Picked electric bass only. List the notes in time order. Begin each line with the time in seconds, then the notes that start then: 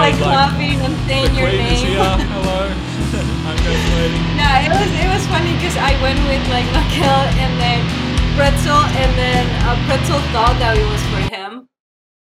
0.10 B1
0.39 D2
0.68 B1
0.97 G1
1.26 B1
1.84 B1
2.41 B1
2.99 C#2
3.58 E1
4.14 G1
4.72 G1
5.30 D2
5.88 E1
6.17 B1
6.45 G1
7.02 B1
7.59 C#2
7.89 D2
8.17 E1
8.74 G1
9.32 G1
9.88 D2
10.47 E1
10.75 B1
11.04 G1